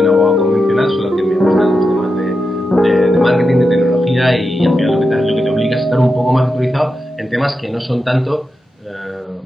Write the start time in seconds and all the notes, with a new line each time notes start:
Already playing: G3 C#4 D#4 A#4
0.37 G4
1.12 F4
1.16 F#4
1.40 G3 C#4
1.44 D#4 A#4
1.51 F#3 B3
1.56 D#4 G#4
1.97 G#4
2.71 F#3 B3
2.76 D#4 G#4 A#4
3.15 F3 B3 B4
3.19 C#4 G#4
4.60 D#3 F3 B3
4.64 C#4 B4
4.72 A#3
4.76 D#5
4.81 C#4
4.89 G4